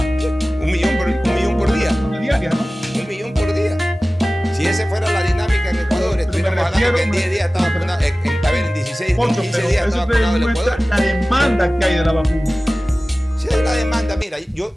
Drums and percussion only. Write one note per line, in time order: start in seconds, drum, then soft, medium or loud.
0.20 closed hi-hat soft
0.41 snare soft
0.41 closed hi-hat medium
0.83 snare loud
0.83 closed hi-hat medium
1.25 snare loud
1.25 closed hi-hat medium
1.67 kick medium
1.67 closed hi-hat medium
1.89 snare loud
1.89 closed hi-hat medium
2.31 kick medium
2.31 closed hi-hat medium
2.51 snare loud
2.51 open hi-hat medium
2.95 snare soft
2.95 closed hi-hat medium
3.36 kick loud
3.36 closed hi-hat loud
3.79 closed hi-hat medium
4.02 snare medium
4.20 snare loud
4.20 closed hi-hat medium
4.44 snare soft
4.64 closed hi-hat medium
5.06 closed hi-hat medium
5.28 kick loud
5.48 kick medium
5.48 closed hi-hat medium
5.72 snare soft
5.91 snare loud
5.91 closed hi-hat medium
6.12 kick medium
6.33 closed hi-hat medium
6.75 kick loud
6.75 closed hi-hat medium
6.97 closed hi-hat soft
7.17 snare soft
7.17 closed hi-hat medium
7.59 snare loud
7.59 closed hi-hat medium
8.00 kick loud
8.00 closed hi-hat medium
8.25 snare soft
8.43 kick loud
8.43 closed hi-hat medium
8.86 closed hi-hat medium
9.09 kick medium
9.29 snare loud
9.29 open hi-hat medium
9.71 kick loud
9.71 closed hi-hat medium
10.13 kick loud
10.13 closed hi-hat medium
10.55 closed hi-hat medium
10.79 snare soft
10.97 snare loud
10.97 closed hi-hat medium
10.97 shaker medium
11.21 snare soft
11.40 closed hi-hat medium
11.82 closed hi-hat medium
12.05 kick loud
12.25 kick medium
12.25 closed hi-hat medium
12.46 snare soft
12.46 triangle medium
12.67 snare loud
12.67 closed hi-hat medium
12.67 shaker medium
12.89 kick loud
12.89 triangle medium
13.09 closed hi-hat medium
13.51 kick loud
13.51 closed hi-hat medium
13.74 closed hi-hat soft
13.93 snare soft
13.93 closed hi-hat medium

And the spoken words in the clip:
Un millón por, un millón por día. diarias, ¿no? Un millón por día. Si esa fuera la dinámica en Ecuador, Pero- pero estuviéramos hablando que en refiero- 10 días pero- vacunado. En, en- a ver, en 16, en Ocho, 15 pero días está eso te vacunado el Ecuador. la demanda que hay de la vacuna. Si hay la demanda, mira, yo.